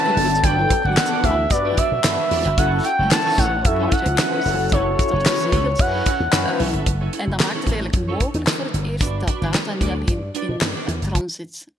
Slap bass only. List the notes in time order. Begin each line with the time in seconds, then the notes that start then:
0.17 G1
0.43 G1
0.85 G1
1.24 D2
1.51 G2
1.92 B2
2.04 G2
2.31 E2
2.45 G1
2.58 F#1
2.99 F#1
3.38 A1
3.65 F#2
4.06 C#2
4.45 F#1
4.72 F#1
5.13 F#1
5.52 C#2
5.79 F#2
6.20 E2
6.33 F#2
6.60 B1
6.74 G1
6.86 F#1
7.27 F#1
7.67 A1
7.93 F#2
8.34 E2
8.74 G1
9.01 G1
9.42 G1
9.81 D2
10.08 G2
10.49 B2
10.61 G2
10.88 E2
11.02 G1
11.15 F#1